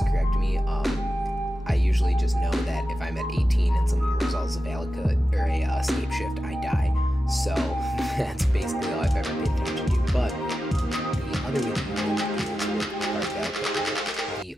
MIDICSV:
0, 0, Header, 1, 8, 480
1, 0, Start_track
1, 0, Key_signature, -3, "major"
1, 0, Tempo, 419580
1, 18, Time_signature, 4, 2, 24, 8
1, 16502, End_track
2, 0, Start_track
2, 0, Title_t, "Flute"
2, 0, Program_c, 0, 73
2, 0, Note_on_c, 0, 79, 85
2, 233, Note_off_c, 0, 79, 0
2, 255, Note_on_c, 0, 84, 87
2, 402, Note_off_c, 0, 84, 0
2, 616, Note_on_c, 0, 79, 82
2, 694, Note_off_c, 0, 79, 0
2, 730, Note_on_c, 0, 79, 77
2, 811, Note_off_c, 0, 79, 0
2, 1091, Note_on_c, 0, 79, 90
2, 1766, Note_off_c, 0, 79, 0
2, 2293, Note_on_c, 0, 79, 88
2, 2372, Note_off_c, 0, 79, 0
2, 2415, Note_on_c, 0, 79, 75
2, 2493, Note_off_c, 0, 79, 0
2, 2655, Note_on_c, 0, 79, 91
2, 2802, Note_off_c, 0, 79, 0
2, 3136, Note_on_c, 0, 82, 82
2, 3214, Note_off_c, 0, 82, 0
2, 3260, Note_on_c, 0, 82, 73
2, 3336, Note_off_c, 0, 82, 0
2, 3618, Note_on_c, 0, 84, 84
2, 3764, Note_off_c, 0, 84, 0
2, 4215, Note_on_c, 0, 82, 92
2, 4362, Note_off_c, 0, 82, 0
2, 4576, Note_on_c, 0, 87, 86
2, 4723, Note_off_c, 0, 87, 0
2, 4818, Note_on_c, 0, 87, 81
2, 4895, Note_off_c, 0, 87, 0
2, 4939, Note_on_c, 0, 87, 72
2, 5015, Note_off_c, 0, 87, 0
2, 6142, Note_on_c, 0, 79, 84
2, 6217, Note_off_c, 0, 79, 0
2, 6259, Note_on_c, 0, 79, 75
2, 6335, Note_off_c, 0, 79, 0
2, 6499, Note_on_c, 0, 79, 92
2, 6644, Note_off_c, 0, 79, 0
2, 6977, Note_on_c, 0, 82, 87
2, 7054, Note_off_c, 0, 82, 0
2, 7098, Note_on_c, 0, 82, 74
2, 7175, Note_off_c, 0, 82, 0
2, 7454, Note_on_c, 0, 79, 95
2, 7912, Note_off_c, 0, 79, 0
2, 7937, Note_on_c, 0, 84, 86
2, 8083, Note_off_c, 0, 84, 0
2, 8299, Note_on_c, 0, 79, 83
2, 8375, Note_off_c, 0, 79, 0
2, 8417, Note_on_c, 0, 79, 72
2, 8494, Note_off_c, 0, 79, 0
2, 8776, Note_on_c, 0, 79, 88
2, 9449, Note_off_c, 0, 79, 0
2, 9979, Note_on_c, 0, 79, 87
2, 10056, Note_off_c, 0, 79, 0
2, 10100, Note_on_c, 0, 79, 75
2, 10176, Note_off_c, 0, 79, 0
2, 10338, Note_on_c, 0, 79, 93
2, 10484, Note_off_c, 0, 79, 0
2, 10819, Note_on_c, 0, 82, 84
2, 10896, Note_off_c, 0, 82, 0
2, 10939, Note_on_c, 0, 82, 77
2, 11015, Note_off_c, 0, 82, 0
2, 11299, Note_on_c, 0, 84, 88
2, 11444, Note_off_c, 0, 84, 0
2, 11901, Note_on_c, 0, 82, 96
2, 12045, Note_off_c, 0, 82, 0
2, 12256, Note_on_c, 0, 87, 92
2, 12402, Note_off_c, 0, 87, 0
2, 12498, Note_on_c, 0, 87, 89
2, 12575, Note_off_c, 0, 87, 0
2, 12620, Note_on_c, 0, 87, 75
2, 12696, Note_off_c, 0, 87, 0
2, 13812, Note_on_c, 0, 79, 82
2, 13892, Note_off_c, 0, 79, 0
2, 13936, Note_on_c, 0, 79, 70
2, 14014, Note_off_c, 0, 79, 0
2, 14176, Note_on_c, 0, 79, 82
2, 14323, Note_off_c, 0, 79, 0
2, 14777, Note_on_c, 0, 79, 89
2, 14854, Note_off_c, 0, 79, 0
2, 14896, Note_on_c, 0, 79, 72
2, 14974, Note_off_c, 0, 79, 0
2, 15134, Note_on_c, 0, 79, 85
2, 15282, Note_off_c, 0, 79, 0
2, 15736, Note_on_c, 0, 79, 87
2, 15814, Note_off_c, 0, 79, 0
2, 16215, Note_on_c, 0, 79, 93
2, 16293, Note_off_c, 0, 79, 0
2, 16502, End_track
3, 0, Start_track
3, 0, Title_t, "Supersaw synth"
3, 0, Program_c, 1, 81
3, 9618, Note_on_c, 1, 58, 88
3, 9618, Note_on_c, 1, 63, 74
3, 9618, Note_on_c, 1, 67, 81
3, 9618, Note_on_c, 1, 72, 78
3, 9619, Note_on_c, 1, 77, 93
3, 9829, Note_off_c, 1, 58, 0
3, 9829, Note_off_c, 1, 63, 0
3, 9829, Note_off_c, 1, 67, 0
3, 9830, Note_off_c, 1, 72, 0
3, 9830, Note_off_c, 1, 77, 0
3, 9858, Note_on_c, 1, 58, 88
3, 9859, Note_on_c, 1, 63, 83
3, 9859, Note_on_c, 1, 67, 86
3, 9859, Note_on_c, 1, 72, 81
3, 9859, Note_on_c, 1, 82, 102
3, 10190, Note_off_c, 1, 58, 0
3, 10190, Note_off_c, 1, 63, 0
3, 10190, Note_off_c, 1, 67, 0
3, 10190, Note_off_c, 1, 72, 0
3, 10190, Note_off_c, 1, 82, 0
3, 10218, Note_on_c, 1, 67, 86
3, 10219, Note_on_c, 1, 63, 89
3, 10219, Note_on_c, 1, 72, 87
3, 10219, Note_on_c, 1, 77, 97
3, 10220, Note_on_c, 1, 58, 92
3, 10430, Note_off_c, 1, 58, 0
3, 10430, Note_off_c, 1, 63, 0
3, 10430, Note_off_c, 1, 67, 0
3, 10430, Note_off_c, 1, 72, 0
3, 10430, Note_off_c, 1, 77, 0
3, 10459, Note_on_c, 1, 58, 80
3, 10459, Note_on_c, 1, 63, 72
3, 10459, Note_on_c, 1, 67, 75
3, 10459, Note_on_c, 1, 72, 73
3, 10459, Note_on_c, 1, 77, 95
3, 10550, Note_off_c, 1, 58, 0
3, 10550, Note_off_c, 1, 63, 0
3, 10550, Note_off_c, 1, 67, 0
3, 10550, Note_off_c, 1, 72, 0
3, 10550, Note_off_c, 1, 77, 0
3, 10579, Note_on_c, 1, 63, 75
3, 10579, Note_on_c, 1, 72, 70
3, 10579, Note_on_c, 1, 79, 88
3, 10580, Note_on_c, 1, 58, 77
3, 10580, Note_on_c, 1, 67, 75
3, 11510, Note_off_c, 1, 58, 0
3, 11510, Note_off_c, 1, 63, 0
3, 11510, Note_off_c, 1, 67, 0
3, 11510, Note_off_c, 1, 72, 0
3, 11510, Note_off_c, 1, 79, 0
3, 11538, Note_on_c, 1, 77, 96
3, 11539, Note_on_c, 1, 58, 85
3, 11539, Note_on_c, 1, 63, 82
3, 11539, Note_on_c, 1, 67, 82
3, 11750, Note_off_c, 1, 58, 0
3, 11750, Note_off_c, 1, 63, 0
3, 11750, Note_off_c, 1, 67, 0
3, 11750, Note_off_c, 1, 77, 0
3, 11781, Note_on_c, 1, 58, 95
3, 11781, Note_on_c, 1, 63, 86
3, 11781, Note_on_c, 1, 67, 83
3, 11781, Note_on_c, 1, 72, 86
3, 11781, Note_on_c, 1, 82, 102
3, 12111, Note_off_c, 1, 58, 0
3, 12111, Note_off_c, 1, 63, 0
3, 12111, Note_off_c, 1, 67, 0
3, 12111, Note_off_c, 1, 72, 0
3, 12111, Note_off_c, 1, 82, 0
3, 12140, Note_on_c, 1, 58, 89
3, 12140, Note_on_c, 1, 63, 86
3, 12140, Note_on_c, 1, 67, 85
3, 12140, Note_on_c, 1, 72, 81
3, 12140, Note_on_c, 1, 77, 100
3, 12350, Note_off_c, 1, 58, 0
3, 12350, Note_off_c, 1, 63, 0
3, 12350, Note_off_c, 1, 67, 0
3, 12350, Note_off_c, 1, 77, 0
3, 12351, Note_off_c, 1, 72, 0
3, 12379, Note_on_c, 1, 58, 86
3, 12379, Note_on_c, 1, 63, 77
3, 12379, Note_on_c, 1, 67, 71
3, 12379, Note_on_c, 1, 72, 76
3, 12379, Note_on_c, 1, 77, 89
3, 12470, Note_off_c, 1, 58, 0
3, 12470, Note_off_c, 1, 63, 0
3, 12470, Note_off_c, 1, 67, 0
3, 12470, Note_off_c, 1, 72, 0
3, 12470, Note_off_c, 1, 77, 0
3, 12501, Note_on_c, 1, 58, 81
3, 12501, Note_on_c, 1, 63, 75
3, 12501, Note_on_c, 1, 67, 73
3, 12501, Note_on_c, 1, 72, 72
3, 12501, Note_on_c, 1, 79, 87
3, 13431, Note_off_c, 1, 58, 0
3, 13431, Note_off_c, 1, 63, 0
3, 13431, Note_off_c, 1, 67, 0
3, 13431, Note_off_c, 1, 72, 0
3, 13431, Note_off_c, 1, 79, 0
3, 13458, Note_on_c, 1, 56, 79
3, 13458, Note_on_c, 1, 63, 69
3, 13669, Note_off_c, 1, 63, 0
3, 13670, Note_off_c, 1, 56, 0
3, 13697, Note_on_c, 1, 80, 91
3, 13698, Note_on_c, 1, 56, 87
3, 13698, Note_on_c, 1, 63, 81
3, 13698, Note_on_c, 1, 67, 80
3, 13698, Note_on_c, 1, 72, 77
3, 14029, Note_off_c, 1, 56, 0
3, 14029, Note_off_c, 1, 63, 0
3, 14029, Note_off_c, 1, 72, 0
3, 14029, Note_off_c, 1, 80, 0
3, 14030, Note_off_c, 1, 67, 0
3, 14057, Note_on_c, 1, 63, 78
3, 14057, Note_on_c, 1, 72, 82
3, 14057, Note_on_c, 1, 77, 97
3, 14058, Note_on_c, 1, 56, 86
3, 14058, Note_on_c, 1, 67, 81
3, 14269, Note_off_c, 1, 56, 0
3, 14269, Note_off_c, 1, 63, 0
3, 14269, Note_off_c, 1, 67, 0
3, 14269, Note_off_c, 1, 72, 0
3, 14269, Note_off_c, 1, 77, 0
3, 14296, Note_on_c, 1, 72, 68
3, 14297, Note_on_c, 1, 56, 75
3, 14297, Note_on_c, 1, 63, 70
3, 14297, Note_on_c, 1, 67, 68
3, 14297, Note_on_c, 1, 77, 85
3, 14388, Note_off_c, 1, 72, 0
3, 14389, Note_off_c, 1, 56, 0
3, 14389, Note_off_c, 1, 63, 0
3, 14389, Note_off_c, 1, 67, 0
3, 14389, Note_off_c, 1, 77, 0
3, 14417, Note_on_c, 1, 63, 73
3, 14417, Note_on_c, 1, 77, 90
3, 14418, Note_on_c, 1, 56, 82
3, 14418, Note_on_c, 1, 67, 77
3, 14418, Note_on_c, 1, 72, 74
3, 14629, Note_off_c, 1, 56, 0
3, 14629, Note_off_c, 1, 63, 0
3, 14629, Note_off_c, 1, 67, 0
3, 14629, Note_off_c, 1, 72, 0
3, 14629, Note_off_c, 1, 77, 0
3, 14657, Note_on_c, 1, 56, 97
3, 14657, Note_on_c, 1, 63, 85
3, 14657, Note_on_c, 1, 67, 82
3, 14657, Note_on_c, 1, 80, 107
3, 14989, Note_off_c, 1, 56, 0
3, 14989, Note_off_c, 1, 63, 0
3, 14989, Note_off_c, 1, 67, 0
3, 14989, Note_off_c, 1, 80, 0
3, 15018, Note_on_c, 1, 56, 96
3, 15018, Note_on_c, 1, 63, 84
3, 15018, Note_on_c, 1, 72, 91
3, 15019, Note_on_c, 1, 67, 87
3, 15019, Note_on_c, 1, 77, 105
3, 15229, Note_off_c, 1, 63, 0
3, 15230, Note_off_c, 1, 56, 0
3, 15230, Note_off_c, 1, 67, 0
3, 15230, Note_off_c, 1, 72, 0
3, 15230, Note_off_c, 1, 77, 0
3, 15258, Note_on_c, 1, 63, 75
3, 15258, Note_on_c, 1, 67, 74
3, 15259, Note_on_c, 1, 56, 82
3, 15259, Note_on_c, 1, 72, 74
3, 15259, Note_on_c, 1, 77, 91
3, 15349, Note_off_c, 1, 63, 0
3, 15349, Note_off_c, 1, 67, 0
3, 15350, Note_off_c, 1, 56, 0
3, 15350, Note_off_c, 1, 72, 0
3, 15350, Note_off_c, 1, 77, 0
3, 15377, Note_on_c, 1, 56, 87
3, 15377, Note_on_c, 1, 72, 81
3, 15378, Note_on_c, 1, 67, 82
3, 15379, Note_on_c, 1, 63, 80
3, 15589, Note_off_c, 1, 56, 0
3, 15589, Note_off_c, 1, 67, 0
3, 15589, Note_off_c, 1, 72, 0
3, 15590, Note_off_c, 1, 63, 0
3, 15618, Note_on_c, 1, 56, 88
3, 15618, Note_on_c, 1, 63, 86
3, 15618, Note_on_c, 1, 67, 84
3, 15618, Note_on_c, 1, 72, 87
3, 15618, Note_on_c, 1, 80, 101
3, 15839, Note_off_c, 1, 56, 0
3, 15839, Note_off_c, 1, 63, 0
3, 15839, Note_off_c, 1, 67, 0
3, 15839, Note_off_c, 1, 72, 0
3, 15839, Note_off_c, 1, 80, 0
3, 15858, Note_on_c, 1, 56, 90
3, 15858, Note_on_c, 1, 63, 85
3, 15858, Note_on_c, 1, 77, 101
3, 15859, Note_on_c, 1, 67, 83
3, 15859, Note_on_c, 1, 72, 81
3, 16069, Note_off_c, 1, 56, 0
3, 16069, Note_off_c, 1, 63, 0
3, 16069, Note_off_c, 1, 77, 0
3, 16070, Note_off_c, 1, 67, 0
3, 16070, Note_off_c, 1, 72, 0
3, 16098, Note_on_c, 1, 56, 92
3, 16099, Note_on_c, 1, 63, 87
3, 16099, Note_on_c, 1, 67, 87
3, 16099, Note_on_c, 1, 72, 83
3, 16099, Note_on_c, 1, 80, 107
3, 16319, Note_off_c, 1, 56, 0
3, 16319, Note_off_c, 1, 63, 0
3, 16319, Note_off_c, 1, 72, 0
3, 16320, Note_off_c, 1, 67, 0
3, 16320, Note_off_c, 1, 80, 0
3, 16339, Note_on_c, 1, 63, 79
3, 16340, Note_on_c, 1, 56, 85
3, 16340, Note_on_c, 1, 67, 78
3, 16340, Note_on_c, 1, 72, 78
3, 16340, Note_on_c, 1, 77, 93
3, 16502, Note_off_c, 1, 56, 0
3, 16502, Note_off_c, 1, 63, 0
3, 16502, Note_off_c, 1, 67, 0
3, 16502, Note_off_c, 1, 72, 0
3, 16502, Note_off_c, 1, 77, 0
3, 16502, End_track
4, 0, Start_track
4, 0, Title_t, "Analog synth pad"
4, 0, Program_c, 2, 89
4, 0, Note_on_c, 2, 51, 89
4, 0, Note_on_c, 2, 56, 80
4, 0, Note_on_c, 2, 67, 95
4, 1902, Note_off_c, 2, 51, 0
4, 1902, Note_off_c, 2, 56, 0
4, 1902, Note_off_c, 2, 67, 0
4, 1939, Note_on_c, 2, 68, 95
4, 1940, Note_on_c, 2, 51, 85
4, 1940, Note_on_c, 2, 58, 79
4, 5740, Note_off_c, 2, 51, 0
4, 5740, Note_off_c, 2, 68, 0
4, 5778, Note_on_c, 2, 63, 99
4, 5779, Note_on_c, 2, 48, 90
4, 9573, Note_off_c, 2, 58, 0
4, 9580, Note_off_c, 2, 48, 0
4, 9580, Note_off_c, 2, 63, 0
4, 9618, Note_on_c, 2, 60, 77
4, 9619, Note_on_c, 2, 51, 91
4, 9619, Note_on_c, 2, 67, 99
4, 9620, Note_on_c, 2, 65, 79
4, 13420, Note_off_c, 2, 60, 0
4, 13458, Note_on_c, 2, 56, 85
4, 16293, Note_off_c, 2, 51, 0
4, 16293, Note_off_c, 2, 65, 0
4, 16293, Note_off_c, 2, 67, 0
4, 16309, Note_off_c, 2, 56, 0
4, 16502, End_track
5, 0, Start_track
5, 0, Title_t, "808-style bass"
5, 0, Program_c, 3, 38
5, 16, Note_on_c, 3, 29, 83
5, 1913, Note_off_c, 3, 29, 0
5, 1937, Note_on_c, 3, 34, 81
5, 3834, Note_off_c, 3, 34, 0
5, 3859, Note_on_c, 3, 34, 87
5, 5755, Note_off_c, 3, 34, 0
5, 5778, Note_on_c, 3, 36, 84
5, 7674, Note_off_c, 3, 36, 0
5, 7699, Note_on_c, 3, 36, 78
5, 9595, Note_off_c, 3, 36, 0
5, 16502, End_track
6, 0, Start_track
6, 0, Title_t, "Riser"
6, 0, Program_c, 4, 103
6, 9619, Note_on_c, 4, 60, 77
6, 16338, Note_off_c, 4, 60, 0
6, 16502, End_track
7, 0, Start_track
7, 0, Title_t, "Swell"
7, 0, Program_c, 5, 103
7, 16337, Note_on_c, 5, 60, 77
7, 16502, Note_off_c, 5, 60, 0
7, 16502, End_track
8, 0, Start_track
8, 0, Title_t, "Drums"
8, 976, Note_on_c, 9, 38, 117
8, 1091, Note_off_c, 9, 38, 0
8, 2898, Note_on_c, 9, 38, 113
8, 3013, Note_off_c, 9, 38, 0
8, 4818, Note_on_c, 9, 38, 112
8, 4933, Note_off_c, 9, 38, 0
8, 6738, Note_on_c, 9, 38, 113
8, 6852, Note_off_c, 9, 38, 0
8, 8660, Note_on_c, 9, 38, 105
8, 8775, Note_off_c, 9, 38, 0
8, 9139, Note_on_c, 9, 38, 57
8, 9253, Note_off_c, 9, 38, 0
8, 9618, Note_on_c, 9, 36, 116
8, 9619, Note_on_c, 9, 39, 49
8, 9619, Note_on_c, 9, 42, 78
8, 9732, Note_off_c, 9, 36, 0
8, 9734, Note_off_c, 9, 39, 0
8, 9734, Note_off_c, 9, 42, 0
8, 9861, Note_on_c, 9, 42, 66
8, 9976, Note_off_c, 9, 42, 0
8, 10101, Note_on_c, 9, 39, 46
8, 10101, Note_on_c, 9, 42, 79
8, 10215, Note_off_c, 9, 39, 0
8, 10215, Note_off_c, 9, 42, 0
8, 10337, Note_on_c, 9, 36, 102
8, 10341, Note_on_c, 9, 42, 49
8, 10380, Note_off_c, 9, 42, 0
8, 10380, Note_on_c, 9, 42, 64
8, 10420, Note_off_c, 9, 42, 0
8, 10420, Note_on_c, 9, 42, 81
8, 10452, Note_off_c, 9, 36, 0
8, 10534, Note_off_c, 9, 42, 0
8, 10579, Note_on_c, 9, 39, 53
8, 10579, Note_on_c, 9, 42, 81
8, 10693, Note_off_c, 9, 39, 0
8, 10693, Note_off_c, 9, 42, 0
8, 10817, Note_on_c, 9, 36, 57
8, 10818, Note_on_c, 9, 42, 68
8, 10931, Note_off_c, 9, 36, 0
8, 10933, Note_off_c, 9, 42, 0
8, 11057, Note_on_c, 9, 39, 51
8, 11057, Note_on_c, 9, 42, 78
8, 11172, Note_off_c, 9, 39, 0
8, 11172, Note_off_c, 9, 42, 0
8, 11297, Note_on_c, 9, 36, 105
8, 11298, Note_on_c, 9, 42, 48
8, 11337, Note_off_c, 9, 42, 0
8, 11337, Note_on_c, 9, 42, 64
8, 11377, Note_off_c, 9, 42, 0
8, 11377, Note_on_c, 9, 42, 84
8, 11411, Note_off_c, 9, 36, 0
8, 11491, Note_off_c, 9, 42, 0
8, 11537, Note_on_c, 9, 36, 127
8, 11537, Note_on_c, 9, 39, 60
8, 11537, Note_on_c, 9, 42, 84
8, 11651, Note_off_c, 9, 36, 0
8, 11651, Note_off_c, 9, 39, 0
8, 11651, Note_off_c, 9, 42, 0
8, 11776, Note_on_c, 9, 42, 68
8, 11891, Note_off_c, 9, 42, 0
8, 12017, Note_on_c, 9, 39, 58
8, 12017, Note_on_c, 9, 42, 78
8, 12132, Note_off_c, 9, 39, 0
8, 12132, Note_off_c, 9, 42, 0
8, 12257, Note_on_c, 9, 36, 107
8, 12259, Note_on_c, 9, 42, 49
8, 12298, Note_off_c, 9, 42, 0
8, 12298, Note_on_c, 9, 42, 68
8, 12338, Note_off_c, 9, 42, 0
8, 12338, Note_on_c, 9, 42, 84
8, 12371, Note_off_c, 9, 36, 0
8, 12452, Note_off_c, 9, 42, 0
8, 12499, Note_on_c, 9, 39, 65
8, 12499, Note_on_c, 9, 42, 82
8, 12614, Note_off_c, 9, 39, 0
8, 12614, Note_off_c, 9, 42, 0
8, 12736, Note_on_c, 9, 36, 60
8, 12738, Note_on_c, 9, 42, 67
8, 12851, Note_off_c, 9, 36, 0
8, 12853, Note_off_c, 9, 42, 0
8, 12976, Note_on_c, 9, 36, 116
8, 12979, Note_on_c, 9, 39, 70
8, 12979, Note_on_c, 9, 42, 84
8, 13091, Note_off_c, 9, 36, 0
8, 13094, Note_off_c, 9, 39, 0
8, 13094, Note_off_c, 9, 42, 0
8, 13219, Note_on_c, 9, 42, 52
8, 13259, Note_off_c, 9, 42, 0
8, 13259, Note_on_c, 9, 42, 70
8, 13299, Note_off_c, 9, 42, 0
8, 13299, Note_on_c, 9, 42, 84
8, 13413, Note_off_c, 9, 42, 0
8, 13456, Note_on_c, 9, 36, 127
8, 13459, Note_on_c, 9, 39, 76
8, 13459, Note_on_c, 9, 42, 83
8, 13571, Note_off_c, 9, 36, 0
8, 13573, Note_off_c, 9, 39, 0
8, 13573, Note_off_c, 9, 42, 0
8, 13698, Note_on_c, 9, 39, 73
8, 13698, Note_on_c, 9, 42, 65
8, 13812, Note_off_c, 9, 39, 0
8, 13812, Note_off_c, 9, 42, 0
8, 13937, Note_on_c, 9, 39, 74
8, 13937, Note_on_c, 9, 42, 82
8, 14051, Note_off_c, 9, 39, 0
8, 14051, Note_off_c, 9, 42, 0
8, 14176, Note_on_c, 9, 36, 113
8, 14177, Note_on_c, 9, 39, 79
8, 14177, Note_on_c, 9, 42, 51
8, 14217, Note_off_c, 9, 42, 0
8, 14217, Note_on_c, 9, 42, 69
8, 14258, Note_off_c, 9, 42, 0
8, 14258, Note_on_c, 9, 42, 82
8, 14290, Note_off_c, 9, 36, 0
8, 14291, Note_off_c, 9, 39, 0
8, 14373, Note_off_c, 9, 42, 0
8, 14418, Note_on_c, 9, 39, 77
8, 14418, Note_on_c, 9, 42, 83
8, 14533, Note_off_c, 9, 39, 0
8, 14533, Note_off_c, 9, 42, 0
8, 14656, Note_on_c, 9, 36, 60
8, 14659, Note_on_c, 9, 39, 83
8, 14659, Note_on_c, 9, 42, 70
8, 14771, Note_off_c, 9, 36, 0
8, 14773, Note_off_c, 9, 39, 0
8, 14773, Note_off_c, 9, 42, 0
8, 14898, Note_on_c, 9, 39, 86
8, 14898, Note_on_c, 9, 42, 83
8, 15012, Note_off_c, 9, 39, 0
8, 15012, Note_off_c, 9, 42, 0
8, 15136, Note_on_c, 9, 36, 110
8, 15137, Note_on_c, 9, 39, 93
8, 15137, Note_on_c, 9, 42, 52
8, 15177, Note_off_c, 9, 42, 0
8, 15177, Note_on_c, 9, 42, 66
8, 15216, Note_off_c, 9, 42, 0
8, 15216, Note_on_c, 9, 42, 85
8, 15250, Note_off_c, 9, 36, 0
8, 15251, Note_off_c, 9, 39, 0
8, 15330, Note_off_c, 9, 42, 0
8, 15376, Note_on_c, 9, 36, 127
8, 15376, Note_on_c, 9, 39, 95
8, 15376, Note_on_c, 9, 42, 86
8, 15491, Note_off_c, 9, 36, 0
8, 15491, Note_off_c, 9, 39, 0
8, 15491, Note_off_c, 9, 42, 0
8, 15497, Note_on_c, 9, 39, 81
8, 15611, Note_off_c, 9, 39, 0
8, 15616, Note_on_c, 9, 39, 97
8, 15616, Note_on_c, 9, 42, 65
8, 15731, Note_off_c, 9, 39, 0
8, 15731, Note_off_c, 9, 42, 0
8, 15737, Note_on_c, 9, 39, 85
8, 15851, Note_off_c, 9, 39, 0
8, 15857, Note_on_c, 9, 39, 93
8, 15857, Note_on_c, 9, 42, 76
8, 15972, Note_off_c, 9, 39, 0
8, 15972, Note_off_c, 9, 42, 0
8, 15977, Note_on_c, 9, 39, 88
8, 16091, Note_off_c, 9, 39, 0
8, 16096, Note_on_c, 9, 36, 118
8, 16097, Note_on_c, 9, 39, 96
8, 16097, Note_on_c, 9, 42, 48
8, 16138, Note_off_c, 9, 42, 0
8, 16138, Note_on_c, 9, 42, 62
8, 16177, Note_off_c, 9, 42, 0
8, 16177, Note_on_c, 9, 42, 82
8, 16211, Note_off_c, 9, 36, 0
8, 16211, Note_off_c, 9, 39, 0
8, 16217, Note_on_c, 9, 39, 93
8, 16292, Note_off_c, 9, 42, 0
8, 16331, Note_off_c, 9, 39, 0
8, 16502, End_track
0, 0, End_of_file